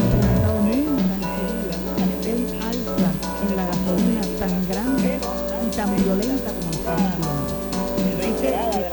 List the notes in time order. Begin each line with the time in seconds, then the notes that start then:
Already playing: B1 G3 B3 D4 E4 B4
0.11 closed hi-hat, mid tom
0.22 B1 A3 D4 E4 F#4 C#5, open hi-hat
0.36 closed hi-hat, mid tom
0.48 shaker
0.62 shaker
0.72 open hi-hat, shaker
0.86 F#3 C#4 D4 E4 A4, shaker
0.98 snare, shaker
1.12 shaker
1.21 F#3 C#4 D4 E4 B4, open hi-hat, shaker
1.37 shaker
1.48 shaker
1.62 shaker
1.72 open hi-hat, shaker
1.86 F#3 C#4 D4 E4 A4, shaker
1.98 snare, shaker
2.12 shaker
2.22 open hi-hat, shaker
2.37 shaker
2.48 shaker
2.62 open hi-hat, shaker
2.72 open hi-hat, shaker
2.86 F#3 C#4 D4 E4 A4, shaker
2.98 snare, shaker
3.12 shaker
3.22 F#3 C#4 D4 E4 B4, open hi-hat, shaker
3.37 shaker
3.48 shaker
3.62 shaker
3.73 snare, open hi-hat, shaker
3.86 F#3 C#4 D4 E4 A4, shaker
3.98 snare, shaker
4.12 shaker
4.23 open hi-hat, shaker
4.37 shaker
4.48 shaker
4.62 shaker
4.73 open hi-hat, shaker
4.86 G3 B3 D4 F#4 B4, shaker
4.98 snare, shaker
5.12 shaker
5.21 G3 B3 D4 F#4 D5, open hi-hat, shaker
5.37 shaker
5.48 shaker
5.62 shaker
5.72 open hi-hat, shaker
5.85 G3 B3 D4 F#4 B4, shaker
5.98 snare, shaker
6.12 shaker
6.22 open hi-hat, shaker
6.37 shaker
6.48 shaker
6.62 open hi-hat, shaker
6.73 open hi-hat, shaker
6.86 G3 B3 D4 F#4 B4, shaker
6.98 snare, shaker
7.12 shaker
7.22 G3 B3 D4 F#4 D5, open hi-hat, shaker
7.37 shaker
7.48 shaker
7.62 shaker
7.72 G3 B3 D4 F#4 B4, snare, open hi-hat, shaker
7.87 shaker
7.98 snare, shaker
8.12 shaker
8.21 G3 B3 C#4 E4 A4, open hi-hat, shaker
8.37 shaker
8.48 shaker
8.62 shaker
8.72 open hi-hat, shaker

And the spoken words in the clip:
experimentado nunca en su vida un alza en la gasolina tan grande y tan violenta como lo estamos viendo Así que eh,